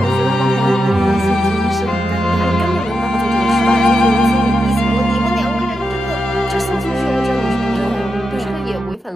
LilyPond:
<<
  \new Staff \with { instrumentName = "Violin" } { \time 3/4 \key c \phrygian \tempo 4 = 60 bes''4 g''4 c''4 | g''2 f''4 | f''4 e''4. r8 | }
  \new Staff \with { instrumentName = "Violin" } { \time 3/4 \key c \phrygian g'4 g'4 f'4 | f'2 f'4 | g'4 g'2 | }
  \new Staff \with { instrumentName = "Viola" } { \clef bass \time 3/4 \key c \phrygian g2 aes4 | bes2 bes4 | g4 c'8 bes8 aes8 g8 | }
  \new Staff \with { instrumentName = "Cello" } { \clef bass \time 3/4 \key c \phrygian c4 e,4 f,4 | des,2. | c,2. | }
>>